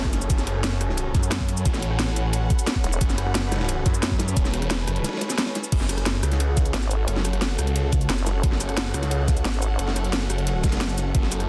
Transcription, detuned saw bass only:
0.00 0.28 F#1 medium
0.30 1.13 F#1 loud
1.15 1.64 F#2 medium
1.65 2.49 A1 loud
3.01 3.84 F#1 loud
3.86 4.35 F#2 loud
4.37 4.86 E1 loud
4.87 5.04 F#1 loud
5.72 6.22 F#1 medium
6.23 6.73 C#2 loud
7.08 7.57 F#1 medium
7.59 8.08 C#2 medium
8.43 8.93 F#1 loud
8.94 9.44 C#2 medium
9.79 10.28 F#1 loud
10.30 10.62 F#1 medium
10.64 11.13 F#1 loud
11.15 11.48 F#1 loud

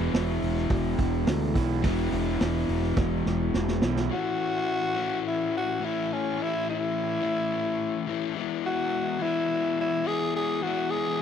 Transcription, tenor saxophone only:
4.13 5.22 F#4 loud
5.27 5.52 E4 medium
5.57 5.87 F#4 loud
5.85 6.14 E4 medium
6.13 6.44 C#4 medium
6.42 6.69 E4 loud
6.70 8.34 E4 medium
8.66 9.24 F#4 loud
9.22 9.79 E4 loud
9.81 10.09 E4 loud
10.07 10.35 G#4 loud
10.36 10.64 G#4 medium
10.62 10.92 F#4 medium
10.90 11.21 G#4 loud

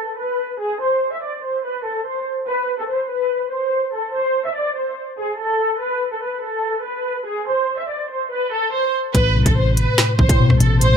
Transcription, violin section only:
0.00 0.16 A4 medium
0.18 0.58 B4 medium
0.60 0.79 G#4 medium
0.81 1.11 C5 loud
1.12 1.22 E5 medium
1.23 1.42 D5 medium
1.44 1.63 C5 medium
1.65 1.84 B4 medium
1.86 2.04 A4 medium
2.06 2.25 C5 medium
2.48 2.77 B4 loud
2.79 2.89 A4 medium
2.89 3.08 C5 medium
3.10 3.49 B4 medium
3.52 3.91 C5 medium
3.94 4.13 A4 medium
4.15 4.44 C5 loud
4.46 4.55 E5 medium
4.57 4.75 D5 medium
4.77 4.96 C5 medium
5.18 5.37 G#4 medium
5.40 5.79 A4 loud
5.81 6.11 B4 loud
6.13 6.22 A4 medium
6.23 6.42 B4 medium
6.44 6.83 A4 medium
6.85 7.24 B4 medium
7.27 7.46 G#4 medium
7.48 7.77 C5 loud
7.79 7.89 E5 medium
7.90 8.08 D5 medium
8.11 8.29 C5 medium
8.32 8.50 B4 medium
8.52 8.71 A4 medium
8.73 8.92 C5 medium
9.14 9.44 B4 loud
9.46 9.55 A4 medium
9.56 9.75 C5 medium
9.77 10.16 B4 medium
10.18 10.58 C5 medium
10.61 10.79 A4 medium
10.81 10.97 C5 loud

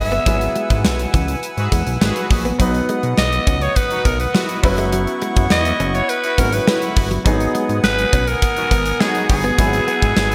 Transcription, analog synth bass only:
0.00 0.19 G1 medium
0.26 0.48 G#1 loud
0.70 0.86 G#2 loud
0.84 1.07 B1 medium
1.14 1.36 C#2 medium
1.57 1.69 G#2 medium
1.72 1.83 E2 medium
1.87 1.98 B1 medium
2.01 2.12 G#1 medium
2.31 2.52 A#1 medium
2.60 2.82 B1 loud
3.03 3.14 B2 medium
3.18 3.40 B1 medium
3.47 3.69 C#2 medium
4.05 4.27 B1 loud
4.63 5.07 F#1 medium
5.36 5.47 F#2 medium
5.51 5.73 E2 loud
5.80 6.02 F#1 medium
6.38 6.60 G#1 loud
6.97 7.18 G1 medium
7.26 7.48 G#1 loud
7.69 7.80 G#2 loud
7.84 8.06 G#1 medium
8.13 8.35 B1 medium
8.71 8.93 G#1 loud
9.29 9.51 G1 medium
9.59 9.80 G#1 loud
10.02 10.13 G#2 loud
10.17 10.34 G#1 loud

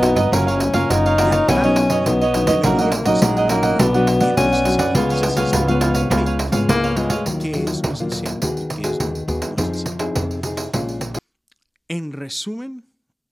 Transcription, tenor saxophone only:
0.00 0.34 B3 loud
0.32 0.92 C#4 medium
0.90 1.50 D#4 loud
1.48 1.99 C#4 loud
1.99 2.08 C#4 medium
2.06 2.63 B3 loud
2.63 3.23 A#3 medium
3.22 3.51 G#3 medium
3.49 3.80 A#3 medium
3.79 4.36 B3 loud
4.37 4.97 C#4 medium
4.95 6.41 B3 medium
6.69 6.98 A#3 loud
6.97 7.26 G#3 medium

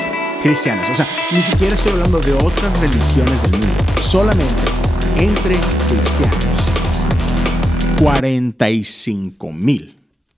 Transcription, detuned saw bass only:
0.00 0.13 E1 loud
1.53 2.38 E1 medium
2.40 2.91 E1 loud
2.92 3.43 D2 loud
3.62 4.30 G1 loud
4.32 5.18 E1 medium
5.19 5.70 E1 loud
5.71 6.22 D2 loud
6.24 6.85 E1 loud
6.85 7.09 D#1 loud
7.11 7.97 E1 medium
7.98 8.20 E1 loud

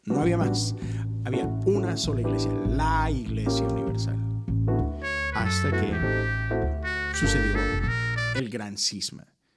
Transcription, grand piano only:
0.10 0.20 G3 medium
0.10 0.20 B3 medium
0.10 0.20 D4 medium
0.10 0.20 F#4 medium
0.41 0.51 G3 medium
0.41 0.51 B3 medium
0.41 0.51 D4 medium
0.41 0.51 F#4 medium
1.33 1.43 A3 medium
1.33 1.43 C#4 soft
1.33 1.43 E4 medium
1.33 1.43 F#4 medium
1.74 1.91 A3 soft
1.74 1.91 C#4 soft
1.74 1.91 E4 soft
1.74 1.92 F#4 soft
2.24 2.63 B3 medium
2.24 2.63 D4 medium
2.24 2.64 E4 medium
2.24 2.64 G4 medium
3.46 3.85 A#3 medium
3.46 3.86 C#4 medium
3.46 3.86 F4 medium
3.46 3.86 G4 medium
4.67 4.78 D3 medium
4.67 4.78 A3 medium
4.67 4.78 B3 medium
4.67 4.78 E4 medium
4.67 4.78 F#4 medium
5.71 5.88 A3 medium
5.71 5.88 B3 medium
5.71 5.88 E4 soft
5.71 5.88 F#4 medium
6.02 6.19 A3 medium
6.02 6.19 C4 soft
6.02 6.19 D#4 soft
6.02 6.19 G4 medium
6.50 6.61 A3 medium
6.50 6.61 C4 medium
6.50 6.61 E4 medium
6.50 6.61 F#4 medium
7.24 7.40 A#3 soft
7.24 7.40 D4 soft
7.24 7.40 F4 soft
7.24 7.40 A4 medium
7.53 7.70 A#3 soft
7.53 7.71 D4 soft
7.53 7.70 F4 soft
7.53 7.71 A4 medium

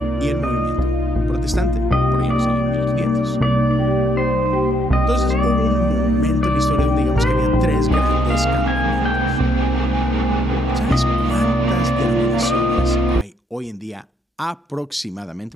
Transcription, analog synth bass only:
0.00 0.74 C2 loud
0.78 1.14 C2 medium
1.16 1.51 A#1 medium
1.53 1.89 A#1 medium
1.91 3.37 C2 loud
3.41 4.87 C2 loud
4.90 6.74 C2 loud
6.78 7.14 C2 loud
7.16 7.51 A#1 loud
7.53 7.89 A#1 loud
7.91 9.37 C2 loud
9.40 10.87 C2 loud
10.91 12.74 C2 loud
12.78 13.14 C2 medium
13.15 13.21 A#1 medium

